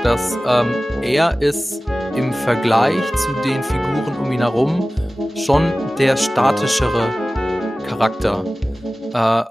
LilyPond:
<<
  \new Staff \with { instrumentName = "Trumpet" } { \time 9/8 \tempo 4. = 98 a'8 bis'8 cis''4. r2 | gis'8 fis'8 gis'8 a'8 bis'8 cis''8 bis'8 bis'8 gis'8 | a'8 gis'8 fis'4. r2 | gis'8 fis'8 gis'8 a'8 bis'8 cis''8 bis'8 a'8 gis'8 |
a'8 gis'8 fis'4 r2 r8 | }
  \new Staff \with { instrumentName = "Alto saxophone" } { \time 9/8 fis'8 gis'8 a'4. r2 | cis'8 dis'8 cis'8 fis'8 gis'8 a'8 gis'8 gis'8 e'8 | fis'8 e'8 cis'4. r2 | cis'8 dis'8 cis'8 fis'8 gis'8 a'8 gis'8 fis'8 e'8 |
fis'8 e'8 cis'4 r2 r8 | }
  \new Staff \with { instrumentName = "Euphonium" } { \time 9/8 r8 cis'8 r8 cis'8 r8 e'8 r8 e'8 e'8 | r8 cis'8 r8 cis'8 r8 bis8 r8 bis8 bis8 | r8 cis'8 r8 cis'8 r8 e'8 r8 e'8 e'8 | r8 cis'8 r8 cis'8 r8 bis8 r8 bis8 bis8 |
r8 cis'8 r8 cis'8 r8 cis'8 r8 cis'8 cis'8 | }
  \new Staff \with { instrumentName = "Euphonium" } { \time 9/8 r8 a8 r8 a8 r8 gis8 r8 gis8 gis8 | r8 a8 r8 a8 r8 gis8 r8 gis8 gis8 | r8 a8 r8 a8 r8 gis8 r8 gis8 gis8 | r8 a8 r8 a8 r8 gis8 r8 gis8 gis8 |
r8 a8 r8 a8 r8 a8 r8 a8 a8 | }
  \new Staff \with { instrumentName = "Tuba" } { \clef bass \time 9/8 fis,4 cis,4 cis,4 gis,,8 r4 | fis,4 cis,4 gis,4 dis,8 r4 | fis,4 cis,4 cis,4 gis,,8 r4 | fis,4 cis,4 gis,4 dis,8 r4 |
fis,4 cis,4 fis,4 cis,8 r4 | }
  \new DrumStaff \with { instrumentName = "Drums" } \drummode { \time 9/8 bd16 sn16 sn8 sn16 sn16 sn16 sn16 <bd sn>16 sn16 sn16 sn16 bd8 sn8 sn16 sn16 | bd16 sn16 sn16 sn16 sn16 sn16 sn16 sn16 sn16 sn16 sn16 sn16 bd16 sn16 sn16 sn16 sn16 sn16 | bd16 sn16 sn16 sn16 sn16 sn16 sn16 sn16 sn16 sn16 sn16 sn16 bd16 sn16 sn16 sn8 sn16 | bd16 sn16 sn16 sn16 sn16 sn16 sn16 sn16 sn16 sn16 sn16 sn16 bd16 sn16 sn16 sn8 sn16 |
bd16 sn16 sn8 sn8 sn16 sn16 <bd sn>16 sn16 sn16 sn16 bd16 sn16 sn16 sn16 sn16 sn16 | }
>>